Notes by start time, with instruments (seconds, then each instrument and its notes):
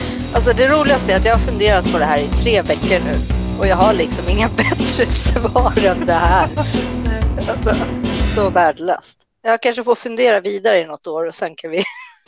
0.19 picked electric bass E1, open hi-hat
0.36 picked electric bass B1, kick, open hi-hat
0.68 picked electric bass E2, open hi-hat
0.85 picked electric bass B1, snare, open hi-hat
1.18 kick, open hi-hat
1.34 picked electric bass B1, kick, open hi-hat
1.67 picked electric bass B1, kick, open hi-hat
1.84 picked electric bass B1, snare, open hi-hat
2.16 picked electric bass B1, open hi-hat
2.32 picked electric bass B1, kick, open hi-hat
2.65 picked electric bass E2, open hi-hat
2.81 picked electric bass B1, snare, open hi-hat
3.14 kick, open hi-hat
3.30 picked electric bass B1, kick, open hi-hat
3.63 picked electric bass B1, kick, open hi-hat
3.79 picked electric bass B1, snare, open hi-hat
4.11 picked electric bass B1, open hi-hat
4.28 picked electric bass E1, kick, open hi-hat
4.60 picked electric bass A1, open hi-hat
4.76 picked electric bass E1, snare, open hi-hat
5.09 kick, open hi-hat
5.26 picked electric bass E1, kick, open hi-hat
5.58 picked electric bass E1, kick, open hi-hat
5.75 picked electric bass E1, snare, open hi-hat
6.08 picked electric bass E1, open hi-hat
6.24 picked electric bass E1, kick, open hi-hat
6.56 picked electric bass A1, open hi-hat
6.73 picked electric bass E1, snare, open hi-hat
7.05 kick, open hi-hat
7.21 picked electric bass E1, kick, high tom
7.40 snare
7.55 picked electric bass E1
7.63 kick
7.71 picked electric bass E1, snare
8.04 picked electric bass E1, snare
8.12 snare
8.19 picked electric bass E1, kick, crash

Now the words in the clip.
alltså det roligaste är att jag har funderat på det här i tre veckor nu och jag har liksom inga bättre svar än det här. alltså, så värdelöst. Jag kanske får fundera vidare i något år och sen kan vi